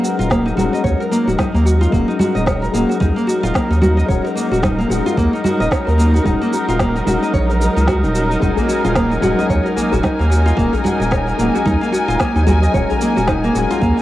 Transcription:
Already playing: F#3 G#3 C#4 D#4 A#4
0.04 F#4, shaker
0.19 D#1 F4, shaker
0.30 A#3, kick, snare, shaker
0.46 D#4, shaker
0.55 D#1 G#3 C#4 F#4, low conga, shaker
0.60 F#3
0.73 D#5, shaker
0.84 D#2 C#5, kick, shaker
1.00 A#4, shaker
1.11 A#3, shaker
1.27 D#1 F#4, shaker
1.38 D#4, kick, snare, low conga, shaker
1.54 D#2 A#3, shaker
1.65 F#4, shaker
1.81 F4, shaker
1.90 D#1 G#3 A#3 C#4, kick, shaker
1.94 F#3
2.08 D#4, shaker
2.19 F#4, low conga, shaker
2.35 D#1 D#5, shaker
2.46 C#5, kick, snare, shaker
2.62 A#4, shaker
2.72 D#1 F#3 G#3 A#3 C#4, shaker
2.89 F#4, shaker
3.00 D#2 D#4, kick, low conga, shaker
3.16 A#3, shaker
3.27 F#4, shaker
3.43 D#1 F4, shaker
3.54 A#3, kick, snare, shaker
3.71 D#2 D#4, shaker
3.82 F#4, low conga, shaker
3.97 D#5, shaker
4.06 D#1 G#3 C#4 C#5, kick, shaker
4.10 F#3
4.25 A#4, shaker
4.35 A#3, shaker
4.52 D#1 F#4, shaker
4.63 D#4, kick, snare, low conga, shaker
4.79 A#3, shaker
4.88 D#1 F#3 G#3 C#4 F#4, shaker
5.06 F4, shaker
5.17 D#2 A#3, kick, shaker
5.33 D#4, shaker
5.44 F#4, low conga, shaker
5.60 D#1 D#5, shaker
5.71 C#5, kick, snare, shaker
5.87 D#2 A#4, shaker
5.98 A#3, shaker
6.14 F#4, shaker
6.23 D#1 F#3 G#3 C#4 D#4, kick, low conga, shaker
6.41 A#3, shaker
6.53 F#4, shaker
6.68 D#1 F4, shaker
6.79 A#3, kick, snare, shaker
6.96 D#4, shaker
7.04 D#1 F#3 G#3 C#4 F#4, low conga, shaker
7.23 D#5, shaker
7.34 A#1 C#5, kick, shaker
7.50 A#4, shaker
7.61 A#4, shaker
7.77 C#2 D#4, shaker
7.88 F#4, kick, snare, low conga, shaker
8.04 D#1 D#4, shaker
8.15 F#4, shaker
8.31 D#4, shaker
8.39 D#1 G#3 C#4 D#4 G#5, kick, low conga, shaker
8.44 F#3
8.57 A#3, djembe bass, shaker
8.68 F#4, shaker
8.84 D#1 F4, djembe tone, shaker
8.96 A#3, kick, snare, djembe slap, shaker
9.11 D#4, djembe slap, shaker
9.20 D#1 G#3 C#4 F#4, low conga, shaker
9.25 F#3
9.39 D#5, djembe slap, shaker
9.50 D#2 C#5, kick, shaker
9.66 A#4, djembe tone, shaker
9.76 A#3, djembe tone, shaker
9.92 D#1 F#4, djembe bass, shaker
10.03 D#4, kick, snare, low conga, shaker
10.19 D#2 A#3, shaker
10.30 F#4, shaker
10.46 F4, djembe slap, shaker
10.56 D#1 F#3 G#3 A#3 C#4, kick, shaker
10.73 D#4, djembe bass, shaker
10.84 F#4, low conga, shaker
11.00 D#1 D#5, shaker
11.11 C#5, kick, snare, djembe slap, shaker
11.27 A#4, djembe slap, djembe tone, shaker
11.37 D#1 G#3 A#3 C#4, shaker
11.41 F#3
11.54 F#4, djembe slap, shaker
11.65 D#2 D#4, kick, djembe tone, low conga, shaker
11.81 A#3, djembe tone, shaker
11.92 F#4, djembe slap, shaker
12.08 D#1 F4, shaker
12.19 A#3, kick, snare, shaker
12.36 D#2 D#4, shaker
12.47 F#4, djembe bass, low conga, shaker
12.63 D#5, shaker
12.72 D#1 G#3 C#4 C#5, kick, shaker
12.76 F#3
12.90 A#4, djembe bass, shaker
13.01 A#3, shaker
13.16 D#1 F#4, shaker
13.28 D#4, kick, snare, djembe slap, low conga, shaker
13.44 A#3, djembe slap, shaker
13.53 D#1 G#3 C#4 F#4, shaker
13.57 F#3
13.70 F4, djembe slap, shaker
13.81 D#2 A#3, kick, shaker
13.97 D#4, djembe tone

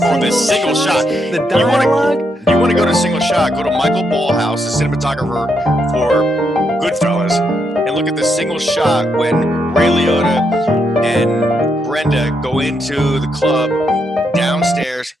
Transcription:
Already playing: F3 D#5
0.02 G#4 F5
0.20 G#3 A#3 D4
0.49 G4 D#5
0.65 D#3 G4
0.94 D#4 C5
1.10 G3 A#3 D#4
1.38 F4 D5
1.54 A#2 D#4 C5
1.84 D#4 A#4
2.02 G3 A#3 D#4
2.47 F2 A3 F4 D5
2.75 D#4 C5
2.93 F3 A3 D#4 C5 A5
3.21 F5
3.30 D5
3.37 C2 D#5
3.52 F5
3.67 D#5
3.75 G5
3.84 F3 A3 D#4 A4 F5
4.11 G4 D#5
4.29 A#2 D4 F4 D5
4.73 D2 D3
5.21 C2 C3
5.36 F5
5.49 D#5
5.56 F5
5.65 D2 D3 G5
5.78 F5
5.94 D#5
6.02 D5
6.10 D#3 D#4 G4 C5
6.38 D4 A#4
6.56 G3 A#3 D#4 G5
6.69 F5
6.84 D#5
6.91 C5
7.01 F3 D5
7.15 D#5
7.30 G#4 F5
7.47 G#3 A#3 D4
7.76 G4 D#5
7.93 D#3 G4
8.22 D#4 C5
8.40 G3 A#3 D#4
8.68 D5
8.77 A#4
8.85 A#2 D#4 C5
9.14 D#4 A#4
9.32 E1 E2
9.76 F2 A3 F4 D5
10.07 D#4 C5
10.23 F3 A3 D#4 A5
10.37 G5
10.52 A4 F5
10.67 A#2 G3 A#3 D#4 G4 D#5
10.96 F4 D5
11.14 A#2 G#3 A#3 D4 F4 C5
11.42 D5
11.50 F5
11.59 D#3 G4 D#5
12.04 D2 D3
12.52 C2 C3
12.97 D2 D3
13.42 D#3 G4 C5
13.71 A#4
13.80 D#5
13.88 G3 A#3 D#4 G5
14.16 D#5
14.24 C5
14.34 F3 D5
14.48 D#5
14.62 F5
14.80 G#3

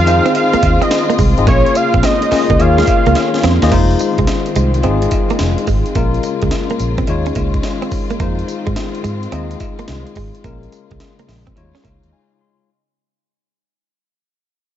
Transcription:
Already playing: D#3 G#3 C4 D#4 F4 G#4 D#5 F5
0.00 F2
0.06 C4 D#4 F4 G#4 C5, closed hi-hat, tambourine, cowbell
0.26 C4, closed hi-hat
0.35 F5, closed hi-hat, cowbell
0.53 A#3, muted fingered electric bass stroke, closed hi-hat
0.63 D#2, muted clean electric guitar stroke, kick, closed hi-hat, tambourine, cowbell
0.82 C4 D#5, closed hi-hat
0.91 muted clean electric guitar stroke, snare, closed hi-hat, tambourine, cowbell
1.10 A#3, closed hi-hat
1.19 C2 G#3, kick, open hi-hat, tambourine
1.38 G#1 C4 D#4 F4 G#4 D#5, closed hi-hat
1.47 A#1 C#3 G#3 A#3 C#4 C#5, kick, closed hi-hat, tambourine, cowbell
1.66 closed hi-hat
1.75 F5, muted clean electric guitar stroke, closed hi-hat, tambourine
1.94 A#1 C4, kick, closed hi-hat
2.03 C4 D#5, snare, closed hi-hat, tambourine, cowbell
2.22 muted clean electric guitar stroke, closed hi-hat
2.31 A#3 C#4 F4 G#4 D#5, muted fingered electric bass stroke, snare, open hi-hat, tambourine, cowbell
2.50 C#2 A#3, kick, closed hi-hat
2.59 D#2 D#3 A#3 C#4 D#4 F4 G#4 C#5 F5, closed hi-hat, cowbell
2.78 G#3, snare, closed hi-hat
2.87 muted clean electric guitar stroke, kick, closed hi-hat, tambourine, cowbell
3.06 C#2 A#3, closed hi-hat
3.15 muted clean electric guitar stroke, snare, closed hi-hat, cowbell
3.34 snare, closed hi-hat
3.43 F2 C4, snare, closed hi-hat
3.62 D#2 A#3 D#4 F4 G#4 D#5, snare, closed hi-hat
3.72 F1 D#3 G#3 A#3 C4 D#4 F4 C5, kick, closed hi-hat, crash, tambourine, cowbell
3.91 closed hi-hat
3.99 muted clean electric guitar stroke, closed hi-hat, tambourine
4.18 C2 G#3, kick, closed hi-hat
4.27 snare, closed hi-hat, tambourine, cowbell
4.46 closed hi-hat
4.55 C2 G#3, closed hi-hat, tambourine
4.74 closed hi-hat
4.83 G#1 G#3 C4 D#4 F4 G#4, closed hi-hat, cowbell
5.02 muted clean electric guitar stroke, closed hi-hat
5.11 kick, closed hi-hat, tambourine, cowbell
5.30 A#3, closed hi-hat
5.39 F1, snare, closed hi-hat, tambourine, cowbell
5.58 closed hi-hat
5.67 G#1 G#3, kick, open hi-hat, tambourine
5.86 closed hi-hat
5.95 A#1 C#3 G#3 A#3 C#4 F4 A#4, kick, closed hi-hat, tambourine, cowbell
6.14 closed hi-hat
6.23 muted clean electric guitar stroke, closed hi-hat, tambourine
6.42 C#2 G#3, kick, closed hi-hat
6.51 snare, closed hi-hat, tambourine, cowbell
6.70 A#3, closed hi-hat
6.79 A#1, muted clean electric guitar stroke, closed hi-hat, tambourine
6.98 C4, kick, closed hi-hat
7.07 D#2 D#3 G#3 C#4 D#4 F4 C#5, muted clean electric guitar stroke, closed hi-hat, cowbell
7.26 C#4, closed hi-hat
7.35 C#2 A#3, kick, closed hi-hat, tambourine, cowbell
7.54 kick, closed hi-hat
7.63 snare, closed hi-hat, tambourine, cowbell
7.82 C4, closed hi-hat
7.91 muted clean electric guitar stroke, kick, open hi-hat, tambourine
8.10 A#3, closed hi-hat
8.20 F2 G#3 A#3 C4 D#4 F4 C5, kick, closed hi-hat, tambourine, cowbell
8.39 closed hi-hat
8.48 muted clean electric guitar stroke, closed hi-hat, tambourine
8.67 G#2 G#3, kick, closed hi-hat
8.76 snare, closed hi-hat, tambourine, cowbell
8.95 closed hi-hat
9.04 G#2 G#3, closed hi-hat, tambourine
9.23 closed hi-hat
9.32 D#2 G#3 C4 D#4 F4 D#5, closed hi-hat, cowbell
9.51 muted clean electric guitar stroke, closed hi-hat
9.60 kick, closed hi-hat, tambourine, cowbell
9.79 A#3, closed hi-hat
9.88 C2, snare, closed hi-hat, tambourine, cowbell
10.07 closed hi-hat
10.15 G#1 G#3, kick, open hi-hat, tambourine
10.35 closed hi-hat
10.44 A#1 C#3 G#3 A#3 C#4 F4 A#4, kick, closed hi-hat, tambourine, cowbell
10.63 closed hi-hat
10.72 muted clean electric guitar stroke, closed hi-hat, tambourine
10.91 C#2 G#3, kick, closed hi-hat
11.00 snare, closed hi-hat, tambourine, cowbell
11.19 A#3, closed hi-hat
11.28 A#1, muted clean electric guitar stroke, snare, open hi-hat, tambourine, cowbell
11.47 C4, kick, closed hi-hat
11.56 D#2 G3 D#4 F4 C#5, muted clean electric guitar stroke, closed hi-hat, cowbell
11.63 G#3
11.75 C#4, snare, closed hi-hat
11.84 C#2 A#3 F5, kick, closed hi-hat, tambourine, cowbell
12.03 D#2, closed hi-hat
12.13 G#5
12.41 C6

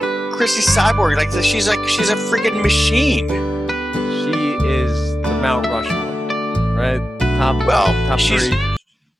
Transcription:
Already playing: G4 B4
0.01 D3 G3 B3 D4 G4 B4
0.41 C5
0.67 G1 G2 B4 D5
1.32 D3 G3 B3 D4 G4 B4
1.72 D5
1.98 D3 G3 B3 D4 G4 B4
2.38 D5
2.64 D2 D3
3.28 D3 G3 B3 D4 G4 B4
3.68 B3 G4 B4
3.93 D3 G3 B3 D4 G4 B4
4.33 B3 G4 D5
4.59 D2 D3
5.24 D3 A3 D4 F#4 A4 B4 D5
5.49 A4
5.63 D4 F#4 E5
5.86 D3 C#5
5.90 A3 D4 F#4 A4 D5 E5
6.30 D5
6.55 A1 A2
7.20 B1 D3 A3 D4 F#4 A4 B4 E5
7.59 D4 F#4 A4
7.85 A1 D3 A3 D4 F#4 A4 B4 D5
8.24 D4 F#4
8.51 G1 G2 D5

